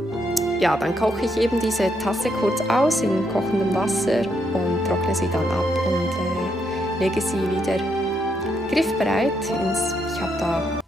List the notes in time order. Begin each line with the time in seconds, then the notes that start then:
Already playing: C#4 E4 G4
0.09 D2 F3 A3 F4 F5
0.81 G3 G4 G5
1.16 A3 F4 A4 A5
2.21 A1 A2 C4 E4 C5 C6
2.92 E3 E4 E5
3.25 G3 E4 G4 A4 G5
4.29 F2 F3 A3 D4 A4 A5
4.66 C4
4.98 E4
5.32 C4 D4 F4 A4 C5 C6
5.69 C4
6.03 A3
6.36 E2 A3 C4 G4 A4 A5
7.39 G3 D4 G4 A4 G5
7.74 C4
8.08 E4
8.42 D2 F3 A3 F4 A4 A5
9.49 F3 D4 F4 A4 F5 F6
10.18 E4 E5 E6
10.54 D2 A#3 D4 D5 D6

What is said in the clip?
Ja, dann koche ich eben diese Tasse kurz aus in kochendem Wasser und trockne sie dann ab und äh, lege sie wieder griffbereit. Ins, ich habe da